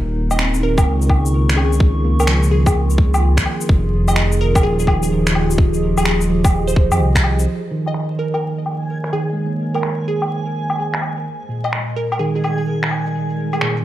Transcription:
0.00 0.85 D#1 medium
0.00 3.70 D#3 medium
0.00 0.11 A#3 medium
0.00 4.36 D#4 medium
0.00 1.46 A#4 medium
0.23 12.13 F4 medium
0.30 11.25 G#4 medium
0.30 0.55 D#5 medium
0.30 low woodblock soft
0.30 shaker medium
0.39 1.70 C4 medium
0.39 finger snap loud
0.49 3.70 C#6 medium
0.54 shaker soft
0.60 1.82 D#4 medium
0.60 0.73 A#4 medium
0.78 0.83 A#4 medium
0.78 kick loud
0.78 low woodblock medium
0.78 shaker soft
0.86 2.17 C#2 medium
1.02 shaker soft
1.10 kick medium
1.10 low woodblock soft
1.26 shaker medium
1.49 finger snap loud
1.49 shaker soft
1.56 2.88 C#4 medium
1.56 1.82 G#4 medium
1.56 low woodblock soft
1.73 shaker soft
1.80 kick loud
2.04 3.35 A#3 medium
2.19 3.45 C#2 medium
2.19 2.44 A#4 medium
2.19 low woodblock soft
2.19 shaker soft
2.27 3.59 F3 medium
2.27 finger snap loud
2.43 shaker soft
2.51 3.19 G#4 medium
2.66 kick loud
2.66 low woodblock medium
2.66 shaker soft
2.75 3.89 D#3 medium
2.90 shaker soft
2.98 kick loud
3.14 low woodblock medium
3.14 shaker medium
3.37 finger snap medium
3.37 kick medium
3.37 shaker soft
3.46 low woodblock soft
3.61 shaker medium
3.69 4.63 F1 loud
3.69 7.47 F3 medium
3.69 kick loud
4.08 7.48 G4 medium
4.08 4.33 D#5 medium
4.08 low woodblock medium
4.08 shaker medium
4.16 finger snap medium
4.26 11.94 D#5 medium
4.32 shaker soft
4.41 4.50 A#4 medium
4.55 4.61 A#4 medium
4.55 kick loud
4.55 low woodblock medium
4.55 shaker medium
4.63 5.95 D#1 medium
4.63 5.95 F3 medium
4.63 4.73 G#4 medium
4.79 4.85 G#4 medium
4.79 shaker soft
4.87 6.19 D#3 medium
4.87 4.98 G#4 medium
4.87 kick medium
4.87 low woodblock medium
5.03 5.08 G#4 medium
5.03 shaker medium
5.27 finger snap medium
5.27 shaker soft
5.35 low woodblock soft
5.51 shaker medium
5.58 kick loud
5.74 shaker soft
5.98 6.91 D#1 medium
5.98 6.22 G#4 medium
5.98 low woodblock medium
5.98 shaker medium
6.05 finger snap loud
6.21 shaker soft
6.30 7.60 F3 medium
6.45 kick loud
6.45 low woodblock medium
6.45 shaker medium
6.68 7.15 C5 medium
6.68 shaker soft
6.76 kick loud
6.91 7.01 F2 medium
6.91 low woodblock medium
6.91 shaker medium
6.99 7.46 C2 medium
7.15 finger snap loud
7.15 kick medium
7.15 shaker soft
7.24 low woodblock soft
7.39 shaker medium
7.47 12.35 A#3 medium
7.47 13.84 G#5 medium
7.63 shaker soft
7.71 9.02 D#3 medium
7.86 8.11 D#5 medium
7.86 low woodblock soft
7.86 shaker soft
7.94 finger snap medium
8.10 13.84 C5 medium
8.10 shaker soft
8.19 8.28 A#4 medium
8.31 8.39 A#4 medium
8.31 11.26 C#5 medium
8.31 low woodblock medium
8.31 shaker soft
8.58 shaker soft
8.66 low woodblock soft
8.81 shaker soft
9.04 finger snap medium
9.13 10.44 D#3 medium
9.13 9.38 G#4 medium
9.13 low woodblock soft
9.33 10.55 G#3 soft
9.46 10.72 A#3 soft
9.52 shaker soft
9.74 9.99 A#4 medium
9.74 low woodblock soft
9.74 shaker soft
9.83 finger snap medium
9.99 shaker soft
10.08 10.75 G#4 medium
10.22 low woodblock medium
10.22 shaker medium
10.46 shaker soft
10.70 low woodblock medium
10.70 shaker medium
10.94 finger snap medium
11.02 low woodblock soft
11.17 shaker soft
11.26 13.84 G#3 medium
11.41 13.84 G3 medium
11.41 13.84 D#4 medium
11.41 shaker soft
11.49 12.80 A#2 soft
11.64 11.89 D#5 medium
11.64 low woodblock soft
11.64 shaker soft
11.73 finger snap medium
11.89 13.84 A#4 medium
11.89 shaker soft
11.96 12.06 A#4 medium
12.12 12.17 A#4 medium
12.12 low woodblock medium
12.12 shaker medium
12.19 13.51 D#3 medium
12.19 12.29 G#4 medium
12.35 12.41 G#4 medium
12.35 shaker soft
12.44 12.53 G#4 medium
12.44 low woodblock soft
12.58 12.64 G#4 medium
12.58 shaker soft
12.83 finger snap medium
12.91 low woodblock soft
13.06 shaker medium
13.30 shaker soft
13.53 13.78 G#4 medium
13.53 low woodblock soft
13.53 shaker soft
13.61 13.84 A#2 medium
13.61 finger snap loud
13.77 shaker soft

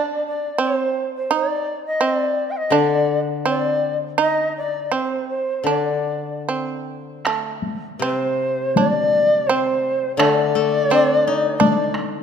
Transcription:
0.00 0.58 D4 medium
0.00 0.26 D5 medium
0.28 0.59 D5 medium
0.58 1.30 C4 medium
0.58 1.10 C5 medium
1.16 1.31 C5 medium
1.31 2.00 D#4 medium
1.31 1.82 D5 medium
1.86 2.06 D#5 medium
2.01 2.71 C4 medium
2.01 2.52 D5 medium
2.51 2.58 G5 medium
2.57 2.77 D#5 medium
2.70 4.90 D3 medium
2.70 3.44 D4 medium
2.75 3.20 D5 medium
3.46 4.17 C4 medium
3.46 3.97 D5 medium
4.18 4.91 D#4 medium
4.18 4.53 D#5 medium
4.57 4.94 D5 medium
4.92 5.66 C4 medium
4.92 5.28 C5 medium
5.29 5.64 C5 medium
5.64 8.00 D3 soft
5.64 6.47 D4 medium
5.68 6.44 D5 medium
6.49 7.26 C4 soft
7.25 8.01 A3 medium
7.25 taiko rim soft
7.62 taiko high soft
7.99 10.19 C3 soft
7.99 8.77 C4 medium
7.99 8.12 B4 medium
8.12 8.76 C5 medium
8.74 9.49 D4 medium
8.74 9.48 D5 medium
8.74 taiko high medium
9.47 10.20 C4 medium
9.47 10.15 C5 medium
10.16 12.23 D3 soft
10.16 10.90 A3 medium
10.16 11.54 D5 medium
10.16 taiko rim medium
10.55 11.95 A3 soft
10.90 11.59 C4 medium
10.90 12.23 D4 soft
11.27 12.23 D#4 soft
11.57 12.23 D4 medium
11.57 12.00 D5 medium
11.57 taiko high medium
11.95 taiko rim soft

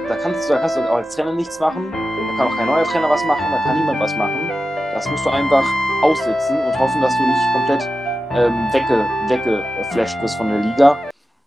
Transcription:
0.00 1.90 A1 medium
0.00 1.91 A2 medium
0.00 1.97 E3 medium
0.00 1.69 C4 medium
0.00 0.20 E4 medium
0.05 0.44 C5 medium
0.05 0.54 D5 medium
0.30 0.67 E4 medium
0.53 0.91 C5 medium
0.53 1.00 E5 medium
0.76 1.14 E4 medium
1.00 1.37 C5 medium
1.22 1.60 E4 medium
1.46 1.84 C5 medium
1.69 1.94 C4 medium
1.92 3.35 A1 medium
1.92 3.35 A2 medium
1.92 2.92 C6 loud
2.18 2.57 A3 medium
2.42 2.81 C4 medium
2.66 3.05 F4 medium
2.90 3.29 C5 medium
2.90 3.41 B5 loud
3.14 3.39 F4 medium
3.38 5.02 G2 medium
3.38 3.94 A5 loud
3.65 4.10 D3 medium
3.93 4.38 D4 medium
3.93 4.52 G5 medium
4.20 4.67 G4 medium
4.49 4.95 B4 medium
4.49 5.05 F5 medium
4.77 5.05 D5 medium
5.05 6.71 C2 medium
5.05 6.22 C6 loud
5.32 5.78 G2 medium
5.60 6.07 E4 medium
5.89 6.36 G4 medium
6.17 6.63 C5 medium
6.17 6.77 E5 medium
6.46 6.75 E5 medium
6.74 8.27 B1 medium
6.74 7.82 A5 loud
7.01 7.43 B2 medium
7.28 7.69 F4 medium
7.54 7.95 G4 medium
7.79 8.21 D5 medium
7.79 8.16 G5 medium
8.06 8.31 F5 medium
8.30 9.86 C2 medium
8.30 9.36 A5 medium
8.57 8.99 G2 soft
8.83 9.25 E4 medium
9.10 9.52 G4 medium
9.35 9.80 C5 medium
9.35 9.92 G5 medium
9.65 9.91 E5 medium
9.91 11.11 F2 medium
9.91 11.05 F5 medium
10.20 10.65 C3 soft
10.48 10.94 C4 soft
10.77 11.11 A4 soft
11.03 11.11 C5 medium
11.03 11.11 D5 medium

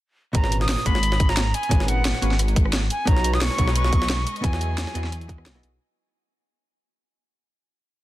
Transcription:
0.33 0.76 G#1 loud
0.33 0.83 A#2 medium
0.33 0.84 C#4 medium
0.33 0.85 G#4 medium
0.33 0.59 A#5 loud
0.33 kick loud
0.33 closed hi-hat medium
0.37 0.85 B4 medium
0.44 snare soft
0.52 closed hi-hat medium
0.61 0.87 D#6 loud
0.61 snare soft
0.69 snare loud
0.69 closed hi-hat loud
0.69 open hi-hat medium
0.78 snare soft
0.85 1.53 G#1 loud
0.85 0.95 A#3 medium
0.85 0.95 C#4 medium
0.85 0.96 F#4 medium
0.85 0.96 G#4 medium
0.85 0.96 B4 medium
0.85 1.31 B5 loud
0.85 kick medium
0.85 cross-stick soft
0.85 closed hi-hat medium
0.95 snare medium
1.03 closed hi-hat medium
1.12 snare medium
1.20 kick loud
1.20 closed hi-hat medium
1.29 1.56 A#5 loud
1.29 snare medium
1.37 snare loud
1.37 closed hi-hat loud
1.37 closed hi-hat medium
1.54 1.82 G#5 loud
1.54 closed hi-hat medium
1.63 closed hi-hat soft
1.69 2.13 G#1 loud
1.69 2.19 A#2 medium
1.69 2.20 C#4 medium
1.69 2.21 G#4 medium
1.69 kick loud
1.69 closed hi-hat medium
1.73 2.21 B4 medium
1.80 1.90 G#5 medium
1.80 snare medium
1.88 2.40 F#5 medium
1.88 closed hi-hat medium
2.05 snare loud
2.05 closed hi-hat medium
2.14 snare soft
2.21 2.89 G#1 loud
2.21 2.31 A#3 medium
2.21 2.32 C#4 medium
2.21 2.32 F#4 medium
2.21 2.32 G#4 medium
2.21 2.32 B4 loud
2.21 closed hi-hat medium
2.31 snare soft
2.39 cross-stick soft
2.39 closed hi-hat medium
2.48 closed hi-hat soft
2.56 kick loud
2.56 closed hi-hat medium
2.65 cross-stick medium
2.73 snare loud
2.73 closed hi-hat loud
2.73 closed hi-hat medium
2.90 3.09 G#5 medium
2.90 closed hi-hat medium
3.05 3.49 B1 loud
3.05 4.43 G#3 medium
3.05 3.56 B3 medium
3.05 4.43 C#4 medium
3.05 3.56 D#4 medium
3.05 3.57 F#4 medium
3.05 3.57 G#4 medium
3.05 4.42 B4 medium
3.05 5.78 D#5 medium
3.05 3.35 A#5 loud
3.05 kick loud
3.05 closed hi-hat medium
3.05 closed hi-hat loud
3.10 3.58 C#5 medium
3.17 snare soft
3.24 closed hi-hat medium
3.34 3.43 D#6 loud
3.34 snare soft
3.41 3.75 C#6 loud
3.41 snare loud
3.41 closed hi-hat medium
3.41 open hi-hat medium
3.51 snare soft
3.57 4.25 B1 loud
3.57 3.68 B3 medium
3.57 3.68 D#4 medium
3.57 3.68 F#4 medium
3.57 3.68 G#4 medium
3.57 3.69 C#5 medium
3.57 kick medium
3.57 cross-stick soft
3.57 closed hi-hat medium
3.68 snare medium
3.76 4.46 C#6 loud
3.76 closed hi-hat medium
3.85 snare medium
3.93 kick loud
3.93 closed hi-hat medium
4.02 snare medium
4.10 snare loud
4.10 closed hi-hat medium
4.27 closed hi-hat medium
4.36 closed hi-hat soft
4.42 4.85 E2 loud
4.42 5.79 F#3 medium
4.42 4.92 B3 medium
4.42 4.93 E4 medium
4.42 5.79 E4 medium
4.42 4.93 F#4 medium
4.42 5.79 G#4 medium
4.42 4.94 G#4 medium
4.42 5.46 G#5 loud
4.42 kick loud
4.42 closed hi-hat medium
4.46 4.94 D#5 medium
4.53 snare medium
4.61 closed hi-hat medium
4.78 snare loud
4.78 closed hi-hat medium
4.87 snare soft
4.94 5.48 E2 loud
4.94 5.04 B3 medium
4.94 5.04 E4 medium
4.94 5.05 F#4 medium
4.94 5.05 G#4 medium
4.94 5.05 D#5 loud
4.94 closed hi-hat medium
5.04 snare soft
5.12 cross-stick soft
5.12 closed hi-hat medium
5.21 closed hi-hat soft
5.28 5.52 B3 medium
5.28 5.53 E4 medium
5.28 5.53 F#4 medium
5.28 5.53 G#4 medium
5.28 5.54 D#5 medium
5.28 kick loud
5.28 closed hi-hat medium
5.38 cross-stick medium
5.46 5.62 B1 loud
5.46 snare loud
5.46 closed hi-hat loud
5.46 closed hi-hat medium
5.54 5.78 B3 medium
5.54 5.78 E4 medium
5.54 5.78 F#4 medium
5.54 5.79 G#4 medium
5.54 5.79 D#5 loud
5.63 5.79 B1 medium
5.63 closed hi-hat medium

